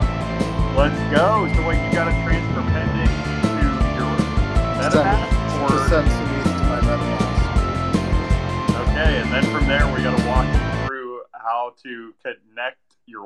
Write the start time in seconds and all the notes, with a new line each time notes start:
0.01 A1 A2 E3 A3 C4 E4 E5, kick, closed hi-hat
0.21 A1 C5, closed hi-hat
0.40 A1, snare, closed hi-hat, tambourine
0.58 A1, kick, closed hi-hat
0.78 A1 G5, kick, closed hi-hat
0.96 A1 A5, closed hi-hat
1.16 A1, snare, closed hi-hat, tambourine
1.34 A1 C6, closed hi-hat
1.53 A1 A2 E3 A3 C4 E4, kick, closed hi-hat
1.73 kick, closed hi-hat
1.92 A1, snare, closed hi-hat, tambourine
2.11 A1, kick, closed hi-hat
2.30 A1, kick, snare
2.49 E2, high tom
2.68 A1 A5, mid tom
2.86 C#2, floor tom
3.05 D2 D3 A3 D4 F4 F5, kick, crash
3.24 D2 D3 A3 D4 F4, closed hi-hat
3.43 A2 D3 A3 D4 F4 E5, snare, closed hi-hat, tambourine
3.61 D2 D3 A3 D4 F4, kick, closed hi-hat
3.72 snare
3.80 D2 D3 A3 D4 F4 D5, kick, closed hi-hat
3.99 D2 D3 A3 D4 F4, closed hi-hat
4.18 D2 D3 A3 D4 F4, snare, closed hi-hat, tambourine
4.29 snare
4.37 G1 D3 A3 D4 F4 F5, kick, closed hi-hat
4.55 A1 A2 E3 A3 C4 E4 E5, kick, closed hi-hat
4.74 A1 A2 E3 A3 C4 E4, closed hi-hat
4.93 A1 A2 E3 A3 C4 E4 C5, snare, closed hi-hat, tambourine
5.12 A2 E3 A3 C4 E4 C5, kick, closed hi-hat
5.23 snare
5.31 A1 A2 E3 A3 C4 E4, kick, closed hi-hat
5.49 A2 E3 A3 C4 E4, closed hi-hat
5.68 A1 A2 E3 A3 C4 E4 A5, snare, closed hi-hat, tambourine
5.80 snare
5.87 A1 A2 E3 A3 C4 E4, kick, closed hi-hat
6.06 A#1 A#2 D3 A#3 D4 F4 F5, kick, closed hi-hat
6.25 A#1 A#2 D3 A#3 D4 F4, closed hi-hat
6.44 F2 A#2 D3 A#3 D4 F4 E5, snare, closed hi-hat, tambourine
6.62 A#1 A#2 D3 A#3 D4 F4, kick, closed hi-hat
6.81 A#1 A#2 D3 A#3 D4 F4 D5, kick, closed hi-hat
6.99 A#1 A#2 D3 A#3 D4 F4, closed hi-hat
7.18 A#1 A#2 D3 A#3 D4 F4, snare, closed hi-hat, tambourine
7.30 snare
7.37 E1 A#2 D3 A#3 D4 F4 F5, kick, closed hi-hat
7.55 F1 F2 C3 F3 A3 C4 F4 E5, kick, closed hi-hat
7.73 F1 F2 C3 F3 A3 C4 F4, closed hi-hat
7.93 F1 F2 C3 F3 A3 C4 F4 C5, snare, closed hi-hat, tambourine
8.12 F2 C3 F3 A3 C4 F4 C5, kick, closed hi-hat
8.23 snare
8.30 F1 F2 C3 F3 A3 C4 F4, kick, closed hi-hat
8.49 F2 C3 F3 A3 C4 F4, closed hi-hat
8.67 F1 F2 C3 F3 A3 C4 F4, snare, closed hi-hat, tambourine
8.78 snare
8.86 C#2 F2 C3 F3 A3 C4 F4 A5, kick, closed hi-hat
9.05 D2 D3 A3 D4 F4 A5, kick, crash
9.23 D2 D3 A3 D4 F4 C6, closed hi-hat
9.42 A2 D3 A3 D4 F4, snare, closed hi-hat, tambourine
9.60 D2 D3 A3 D4 F4 C6, kick, closed hi-hat
9.71 snare
9.79 D2 D3 A3 D4 F4 F5, kick, closed hi-hat
9.98 D2 D3 A3 D4 F4 A5, closed hi-hat
10.17 D2 D3 A3 D4 F4, snare, closed hi-hat, tambourine
10.35 D2 D3 A3 D4 F4 A5, kick, closed hi-hat
10.53 A1 A2 E3 A3 C4 E4 G5, kick, closed hi-hat
10.72 A1 A2 E3 A3 C4 E4 A5, closed hi-hat